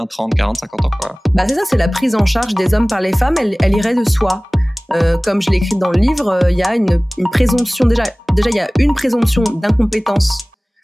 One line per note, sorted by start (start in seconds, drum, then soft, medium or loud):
0.32 kick loud
0.46 low woodblock soft
0.55 closed hi-hat medium
0.78 kick loud
0.78 low woodblock medium
0.92 cowbell medium
1.02 closed hi-hat medium
1.02 low woodblock soft
1.25 kick loud
1.39 low woodblock medium
1.49 closed hi-hat medium
1.63 low woodblock soft
1.72 kick loud
1.72 cowbell medium
1.86 low conga medium
1.96 closed hi-hat medium
1.96 low woodblock medium
2.19 kick loud
2.19 low woodblock soft
2.43 closed hi-hat medium
2.57 cowbell medium
2.57 low woodblock medium
2.66 kick loud
2.80 low woodblock soft
2.90 closed hi-hat medium
3.13 kick loud
3.13 low woodblock medium
3.36 closed hi-hat medium
3.36 cowbell medium
3.36 low woodblock soft
3.60 kick loud
3.74 low conga medium
3.74 low woodblock medium
3.83 closed hi-hat medium
3.97 low woodblock soft
4.07 kick loud
4.21 cowbell medium
4.30 closed hi-hat medium
4.30 low woodblock medium
4.54 kick loud
4.54 low woodblock soft
4.77 closed hi-hat medium
4.91 low woodblock medium
5.00 kick loud
5.00 cowbell medium
5.14 low woodblock soft
5.24 closed hi-hat medium
5.47 kick loud
5.47 low woodblock medium
5.61 low conga medium
5.71 closed hi-hat medium
5.71 low woodblock soft
5.85 cowbell medium
5.94 kick loud
6.08 low woodblock medium
6.18 closed hi-hat medium
6.32 low woodblock soft
6.41 kick loud
6.65 closed hi-hat medium
6.65 cowbell medium
6.65 low woodblock medium
6.88 kick loud
6.88 low woodblock soft
7.11 closed hi-hat medium
7.25 low woodblock medium
7.35 kick loud
7.49 cowbell medium
7.49 low conga medium
7.49 low woodblock soft
7.58 closed hi-hat medium
7.82 kick loud
7.96 low woodblock soft
8.05 closed hi-hat medium
8.29 kick loud
8.29 low woodblock medium
8.43 cowbell medium
8.52 closed hi-hat medium
8.52 low woodblock soft
8.75 kick loud
8.89 low woodblock medium
8.99 closed hi-hat medium
9.13 low woodblock soft
9.22 kick loud
9.22 cowbell medium
9.36 low conga medium
9.46 closed hi-hat medium
9.46 low woodblock medium
9.69 kick loud
9.69 low woodblock soft
9.93 closed hi-hat medium
10.06 cowbell medium
10.06 low woodblock medium
10.16 kick loud
10.30 low woodblock soft
10.40 closed hi-hat medium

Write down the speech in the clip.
20, 30, 40, 50 ans quoi. Bah c'est ça, c'est la prise en charge des hommes par les femmes. Elle, elle irait de soi. Euh, comme je l'ai écrit dans le livre, euh, il y a une, une présomption déjà. Déjà, il y a une présomption d'incompétence